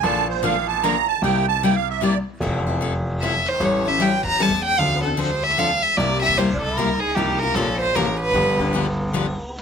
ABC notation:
X:1
M:3/4
L:1/8
Q:"Swing" 1/4=152
K:F
V:1 name="Accordion"
a c f a b a | g a (3g f e d z | z6 | z6 |
z6 | z6 | z6 | z6 |]
V:2 name="Violin"
z6 | z6 | z4 e c | ^c e g b a g |
f A c e f e | d e c A B _A | G B A c B =B- | =B2 z4 |]
V:3 name="Steel-string acoustic guitar"
[D,F,B,DA] z [D,F,B,DA] z [D,F,B,DA] z | [C,G,B,EG] z [C,G,B,EG] z [C,G,B,EG] z | [F,CEA] [CEA] [F,CEA] z [F,CEA] z | [E,G,^CEA] [CEA] [E,G,CEA] z [E,G,CEA] z |
[D,F,CDA] [CDA] [D,F,CDA] z [D,F,CDA] z | [C,G,B,EG] [B,EG] [C,G,B,EG] z [C,G,B,EG] z | [C,F,B,FG] [B,FG] [C,F,B,FG] z [C,F,B,FG] z | [D,F,=B,DG] [B,DG] [D,F,B,DG] z [D,F,B,DG] z |]
V:4 name="Grand piano" clef=bass
B,,,6 | C,,6 | F,,,6 | A,,,6 |
D,,6 | C,,6 | C,,2 B,,,2 A,,,2 | G,,,6 |]